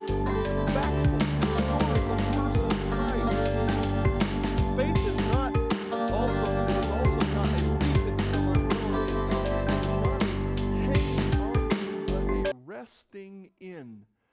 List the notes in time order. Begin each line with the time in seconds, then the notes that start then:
Already playing: A3 D4 G4 A4 A5
0.08 G1, closed hi-hat
0.26 C4 E4 G4
0.31 G4 A4
0.45 G1 D5, closed hi-hat
0.67 D4, snare
0.83 D2, closed hi-hat
1.04 D4, kick
1.20 snare, closed hi-hat
1.41 C4 E4 G4 A4, snare, closed hi-hat
1.54 A#3 D4 C5, snare, closed hi-hat
1.59 G4 C5
1.79 D2 A4, snare, closed hi-hat
1.95 G1 G4, kick, closed hi-hat
2.19 snare
2.33 D4, closed hi-hat
2.55 A#4, kick
2.70 G4, snare, closed hi-hat
2.91 A#3 D4 G4 A5
3.08 G1, closed hi-hat
3.27 A#3 D4 G4
3.31 G4 A4, snare
3.45 D5, closed hi-hat
3.68 D4, snare
3.83 G1, closed hi-hat
4.05 G4, kick
4.20 snare, closed hi-hat
4.43 snare
4.58 kick, closed hi-hat
4.95 G4, kick, open hi-hat
5.18 snare
5.33 D4, kick, closed hi-hat
5.55 A#4, kick
5.70 G4, snare, closed hi-hat
5.91 A#3 D4 G4 A5
6.08 G1, closed hi-hat
6.27 A#3 D4 G4
6.31 G4 A5
6.45 G1 D5, closed hi-hat
6.67 D4, snare
6.82 D2, closed hi-hat
7.05 G4, kick
7.20 snare, closed hi-hat
7.44 snare
7.58 closed hi-hat
7.80 D2, snare
7.95 G1 G4, kick, closed hi-hat
8.19 snare
8.33 D4, closed hi-hat
8.55 A4, kick
8.70 G4, snare, closed hi-hat
8.92 C4 E4 G4 A4
9.08 G1, closed hi-hat
9.27 C4 E4 G4
9.31 G4 C5, snare
9.44 D5, closed hi-hat
9.67 D4, snare
9.82 G1, closed hi-hat
10.05 G4, kick
10.20 snare, closed hi-hat
10.57 closed hi-hat
10.95 G4, kick, open hi-hat
11.18 snare
11.32 D4, kick, closed hi-hat
11.55 A4, kick
11.70 G4, snare, closed hi-hat
12.07 G1, closed hi-hat
12.29 G4
12.45 D5, closed hi-hat